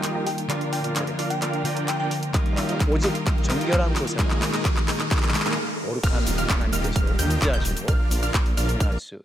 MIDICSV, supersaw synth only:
0, 0, Header, 1, 2, 480
1, 0, Start_track
1, 0, Key_signature, -3, "major"
1, 0, Tempo, 461538
1, 516, Time_signature, 4, 2, 24, 8
1, 9355, End_track
2, 0, Start_track
2, 0, Title_t, "Supersaw synth"
2, 0, Program_c, 0, 81
2, 0, Note_on_c, 0, 65, 83
2, 0, Note_on_c, 0, 67, 80
2, 0, Note_on_c, 0, 70, 80
2, 0, Note_on_c, 0, 75, 80
2, 0, Note_on_c, 0, 79, 98
2, 127, Note_off_c, 0, 65, 0
2, 127, Note_off_c, 0, 67, 0
2, 127, Note_off_c, 0, 70, 0
2, 127, Note_off_c, 0, 75, 0
2, 127, Note_off_c, 0, 79, 0
2, 155, Note_on_c, 0, 67, 90
2, 155, Note_on_c, 0, 70, 85
2, 156, Note_on_c, 0, 65, 99
2, 156, Note_on_c, 0, 75, 87
2, 156, Note_on_c, 0, 79, 106
2, 290, Note_off_c, 0, 65, 0
2, 290, Note_off_c, 0, 67, 0
2, 290, Note_off_c, 0, 70, 0
2, 290, Note_off_c, 0, 75, 0
2, 290, Note_off_c, 0, 79, 0
2, 515, Note_on_c, 0, 65, 82
2, 516, Note_on_c, 0, 62, 92
2, 516, Note_on_c, 0, 70, 84
2, 516, Note_on_c, 0, 74, 83
2, 516, Note_on_c, 0, 77, 98
2, 847, Note_off_c, 0, 62, 0
2, 847, Note_off_c, 0, 65, 0
2, 847, Note_off_c, 0, 70, 0
2, 847, Note_off_c, 0, 74, 0
2, 847, Note_off_c, 0, 77, 0
2, 875, Note_on_c, 0, 62, 80
2, 875, Note_on_c, 0, 65, 78
2, 875, Note_on_c, 0, 70, 75
2, 875, Note_on_c, 0, 74, 75
2, 876, Note_on_c, 0, 77, 89
2, 1091, Note_off_c, 0, 62, 0
2, 1091, Note_off_c, 0, 65, 0
2, 1091, Note_off_c, 0, 70, 0
2, 1091, Note_off_c, 0, 74, 0
2, 1091, Note_off_c, 0, 77, 0
2, 1235, Note_on_c, 0, 70, 72
2, 1235, Note_on_c, 0, 74, 74
2, 1236, Note_on_c, 0, 62, 74
2, 1236, Note_on_c, 0, 65, 75
2, 1236, Note_on_c, 0, 77, 89
2, 1370, Note_off_c, 0, 62, 0
2, 1370, Note_off_c, 0, 65, 0
2, 1370, Note_off_c, 0, 70, 0
2, 1370, Note_off_c, 0, 74, 0
2, 1370, Note_off_c, 0, 77, 0
2, 1476, Note_on_c, 0, 62, 95
2, 1476, Note_on_c, 0, 65, 90
2, 1476, Note_on_c, 0, 70, 87
2, 1476, Note_on_c, 0, 74, 84
2, 1476, Note_on_c, 0, 77, 104
2, 1687, Note_off_c, 0, 62, 0
2, 1687, Note_off_c, 0, 65, 0
2, 1687, Note_off_c, 0, 70, 0
2, 1687, Note_off_c, 0, 74, 0
2, 1687, Note_off_c, 0, 77, 0
2, 1715, Note_on_c, 0, 62, 87
2, 1715, Note_on_c, 0, 65, 81
2, 1715, Note_on_c, 0, 70, 83
2, 1715, Note_on_c, 0, 74, 79
2, 1715, Note_on_c, 0, 79, 98
2, 2047, Note_off_c, 0, 62, 0
2, 2047, Note_off_c, 0, 65, 0
2, 2047, Note_off_c, 0, 70, 0
2, 2047, Note_off_c, 0, 74, 0
2, 2047, Note_off_c, 0, 79, 0
2, 2075, Note_on_c, 0, 70, 88
2, 2075, Note_on_c, 0, 74, 91
2, 2075, Note_on_c, 0, 79, 112
2, 2076, Note_on_c, 0, 62, 96
2, 2076, Note_on_c, 0, 65, 86
2, 2210, Note_off_c, 0, 62, 0
2, 2210, Note_off_c, 0, 65, 0
2, 2210, Note_off_c, 0, 70, 0
2, 2210, Note_off_c, 0, 74, 0
2, 2210, Note_off_c, 0, 79, 0
2, 2435, Note_on_c, 0, 77, 109
2, 2436, Note_on_c, 0, 65, 94
2, 2436, Note_on_c, 0, 67, 88
2, 2436, Note_on_c, 0, 70, 87
2, 2436, Note_on_c, 0, 75, 89
2, 2767, Note_off_c, 0, 65, 0
2, 2767, Note_off_c, 0, 67, 0
2, 2767, Note_off_c, 0, 70, 0
2, 2767, Note_off_c, 0, 75, 0
2, 2767, Note_off_c, 0, 77, 0
2, 2796, Note_on_c, 0, 65, 84
2, 2796, Note_on_c, 0, 67, 76
2, 2796, Note_on_c, 0, 70, 78
2, 2796, Note_on_c, 0, 75, 75
2, 2796, Note_on_c, 0, 77, 92
2, 3011, Note_off_c, 0, 65, 0
2, 3011, Note_off_c, 0, 67, 0
2, 3011, Note_off_c, 0, 70, 0
2, 3011, Note_off_c, 0, 75, 0
2, 3011, Note_off_c, 0, 77, 0
2, 3156, Note_on_c, 0, 65, 81
2, 3156, Note_on_c, 0, 67, 72
2, 3156, Note_on_c, 0, 70, 71
2, 3156, Note_on_c, 0, 75, 70
2, 3156, Note_on_c, 0, 77, 88
2, 3291, Note_off_c, 0, 65, 0
2, 3291, Note_off_c, 0, 67, 0
2, 3291, Note_off_c, 0, 70, 0
2, 3291, Note_off_c, 0, 75, 0
2, 3291, Note_off_c, 0, 77, 0
2, 3396, Note_on_c, 0, 65, 95
2, 3396, Note_on_c, 0, 70, 92
2, 3396, Note_on_c, 0, 75, 88
2, 3396, Note_on_c, 0, 77, 102
2, 3397, Note_on_c, 0, 67, 87
2, 3607, Note_off_c, 0, 65, 0
2, 3607, Note_off_c, 0, 70, 0
2, 3607, Note_off_c, 0, 75, 0
2, 3607, Note_off_c, 0, 77, 0
2, 3608, Note_off_c, 0, 67, 0
2, 3636, Note_on_c, 0, 65, 86
2, 3636, Note_on_c, 0, 67, 81
2, 3636, Note_on_c, 0, 70, 78
2, 3636, Note_on_c, 0, 75, 84
2, 3636, Note_on_c, 0, 79, 95
2, 3967, Note_off_c, 0, 65, 0
2, 3967, Note_off_c, 0, 67, 0
2, 3967, Note_off_c, 0, 70, 0
2, 3967, Note_off_c, 0, 75, 0
2, 3967, Note_off_c, 0, 79, 0
2, 3996, Note_on_c, 0, 65, 99
2, 3996, Note_on_c, 0, 67, 91
2, 3996, Note_on_c, 0, 70, 92
2, 3996, Note_on_c, 0, 75, 90
2, 3996, Note_on_c, 0, 79, 106
2, 4130, Note_off_c, 0, 65, 0
2, 4130, Note_off_c, 0, 67, 0
2, 4130, Note_off_c, 0, 70, 0
2, 4130, Note_off_c, 0, 75, 0
2, 4130, Note_off_c, 0, 79, 0
2, 4355, Note_on_c, 0, 63, 88
2, 4355, Note_on_c, 0, 68, 88
2, 4356, Note_on_c, 0, 58, 99
2, 4356, Note_on_c, 0, 70, 86
2, 4356, Note_on_c, 0, 75, 105
2, 4687, Note_off_c, 0, 58, 0
2, 4687, Note_off_c, 0, 63, 0
2, 4687, Note_off_c, 0, 68, 0
2, 4687, Note_off_c, 0, 70, 0
2, 4687, Note_off_c, 0, 75, 0
2, 4715, Note_on_c, 0, 58, 83
2, 4715, Note_on_c, 0, 63, 78
2, 4715, Note_on_c, 0, 70, 80
2, 4715, Note_on_c, 0, 75, 93
2, 4716, Note_on_c, 0, 68, 78
2, 4931, Note_off_c, 0, 58, 0
2, 4931, Note_off_c, 0, 63, 0
2, 4931, Note_off_c, 0, 68, 0
2, 4931, Note_off_c, 0, 70, 0
2, 4931, Note_off_c, 0, 75, 0
2, 5076, Note_on_c, 0, 58, 76
2, 5076, Note_on_c, 0, 63, 70
2, 5076, Note_on_c, 0, 68, 71
2, 5076, Note_on_c, 0, 70, 70
2, 5076, Note_on_c, 0, 75, 90
2, 5210, Note_off_c, 0, 68, 0
2, 5211, Note_off_c, 0, 58, 0
2, 5211, Note_off_c, 0, 63, 0
2, 5211, Note_off_c, 0, 70, 0
2, 5211, Note_off_c, 0, 75, 0
2, 5316, Note_on_c, 0, 58, 99
2, 5316, Note_on_c, 0, 63, 89
2, 5316, Note_on_c, 0, 68, 90
2, 5316, Note_on_c, 0, 70, 86
2, 5316, Note_on_c, 0, 75, 111
2, 5527, Note_off_c, 0, 58, 0
2, 5527, Note_off_c, 0, 63, 0
2, 5527, Note_off_c, 0, 68, 0
2, 5527, Note_off_c, 0, 70, 0
2, 5527, Note_off_c, 0, 75, 0
2, 5676, Note_on_c, 0, 58, 87
2, 5676, Note_on_c, 0, 63, 80
2, 5676, Note_on_c, 0, 68, 79
2, 5676, Note_on_c, 0, 70, 76
2, 5676, Note_on_c, 0, 77, 89
2, 5796, Note_off_c, 0, 58, 0
2, 5796, Note_off_c, 0, 63, 0
2, 5796, Note_off_c, 0, 68, 0
2, 5796, Note_off_c, 0, 70, 0
2, 5796, Note_off_c, 0, 77, 0
2, 6276, Note_on_c, 0, 65, 92
2, 6276, Note_on_c, 0, 67, 91
2, 6276, Note_on_c, 0, 70, 88
2, 6276, Note_on_c, 0, 75, 91
2, 6276, Note_on_c, 0, 77, 106
2, 6607, Note_off_c, 0, 65, 0
2, 6607, Note_off_c, 0, 67, 0
2, 6607, Note_off_c, 0, 70, 0
2, 6607, Note_off_c, 0, 75, 0
2, 6607, Note_off_c, 0, 77, 0
2, 6636, Note_on_c, 0, 65, 85
2, 6636, Note_on_c, 0, 67, 75
2, 6636, Note_on_c, 0, 70, 76
2, 6636, Note_on_c, 0, 75, 75
2, 6636, Note_on_c, 0, 77, 94
2, 6851, Note_off_c, 0, 65, 0
2, 6851, Note_off_c, 0, 67, 0
2, 6851, Note_off_c, 0, 70, 0
2, 6851, Note_off_c, 0, 75, 0
2, 6851, Note_off_c, 0, 77, 0
2, 6996, Note_on_c, 0, 65, 82
2, 6996, Note_on_c, 0, 67, 69
2, 6996, Note_on_c, 0, 70, 76
2, 6996, Note_on_c, 0, 75, 74
2, 6996, Note_on_c, 0, 77, 88
2, 7130, Note_off_c, 0, 75, 0
2, 7131, Note_off_c, 0, 65, 0
2, 7131, Note_off_c, 0, 67, 0
2, 7131, Note_off_c, 0, 70, 0
2, 7131, Note_off_c, 0, 77, 0
2, 7235, Note_on_c, 0, 65, 97
2, 7235, Note_on_c, 0, 67, 90
2, 7235, Note_on_c, 0, 70, 88
2, 7235, Note_on_c, 0, 75, 93
2, 7235, Note_on_c, 0, 77, 109
2, 7447, Note_off_c, 0, 65, 0
2, 7447, Note_off_c, 0, 67, 0
2, 7447, Note_off_c, 0, 70, 0
2, 7447, Note_off_c, 0, 75, 0
2, 7447, Note_off_c, 0, 77, 0
2, 7476, Note_on_c, 0, 65, 88
2, 7476, Note_on_c, 0, 67, 83
2, 7476, Note_on_c, 0, 70, 81
2, 7476, Note_on_c, 0, 75, 83
2, 7476, Note_on_c, 0, 79, 94
2, 7807, Note_off_c, 0, 65, 0
2, 7807, Note_off_c, 0, 67, 0
2, 7807, Note_off_c, 0, 70, 0
2, 7807, Note_off_c, 0, 75, 0
2, 7807, Note_off_c, 0, 79, 0
2, 7835, Note_on_c, 0, 75, 90
2, 7836, Note_on_c, 0, 65, 97
2, 7836, Note_on_c, 0, 67, 89
2, 7836, Note_on_c, 0, 70, 88
2, 7836, Note_on_c, 0, 79, 107
2, 7970, Note_off_c, 0, 67, 0
2, 7970, Note_off_c, 0, 70, 0
2, 7970, Note_off_c, 0, 75, 0
2, 7970, Note_off_c, 0, 79, 0
2, 7971, Note_off_c, 0, 65, 0
2, 8195, Note_on_c, 0, 65, 87
2, 8195, Note_on_c, 0, 70, 88
2, 8195, Note_on_c, 0, 74, 87
2, 8195, Note_on_c, 0, 77, 109
2, 8196, Note_on_c, 0, 62, 98
2, 8527, Note_off_c, 0, 62, 0
2, 8527, Note_off_c, 0, 65, 0
2, 8527, Note_off_c, 0, 70, 0
2, 8527, Note_off_c, 0, 74, 0
2, 8527, Note_off_c, 0, 77, 0
2, 8555, Note_on_c, 0, 70, 76
2, 8555, Note_on_c, 0, 77, 97
2, 8556, Note_on_c, 0, 62, 82
2, 8556, Note_on_c, 0, 65, 78
2, 8556, Note_on_c, 0, 74, 79
2, 8771, Note_off_c, 0, 62, 0
2, 8771, Note_off_c, 0, 65, 0
2, 8771, Note_off_c, 0, 70, 0
2, 8771, Note_off_c, 0, 74, 0
2, 8771, Note_off_c, 0, 77, 0
2, 8916, Note_on_c, 0, 62, 80
2, 8916, Note_on_c, 0, 65, 73
2, 8916, Note_on_c, 0, 70, 76
2, 8916, Note_on_c, 0, 74, 74
2, 8916, Note_on_c, 0, 77, 84
2, 9050, Note_off_c, 0, 65, 0
2, 9050, Note_off_c, 0, 74, 0
2, 9051, Note_off_c, 0, 62, 0
2, 9051, Note_off_c, 0, 70, 0
2, 9051, Note_off_c, 0, 77, 0
2, 9156, Note_on_c, 0, 62, 100
2, 9156, Note_on_c, 0, 65, 86
2, 9156, Note_on_c, 0, 70, 91
2, 9156, Note_on_c, 0, 74, 87
2, 9156, Note_on_c, 0, 77, 110
2, 9355, Note_off_c, 0, 62, 0
2, 9355, Note_off_c, 0, 65, 0
2, 9355, Note_off_c, 0, 70, 0
2, 9355, Note_off_c, 0, 74, 0
2, 9355, Note_off_c, 0, 77, 0
2, 9355, End_track
0, 0, End_of_file